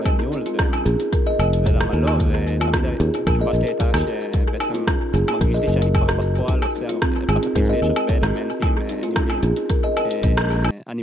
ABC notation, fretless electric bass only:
X:1
M:4/4
L:1/16
Q:1/4=112
K:Bbm
V:1 name="Fretless electric bass" clef=bass
z6 B,,, z3 F,,,3 z E,,2- | E,,4- E,, z E,, z B,,, z B,,, z2 E,, z2 | z6 G,,, z B,,, z G,,,4- G,,, z | z6 A,,, z A,, z E,, z2 A,,, z2 |
z6 B,,, z4 z B,,,3 z |]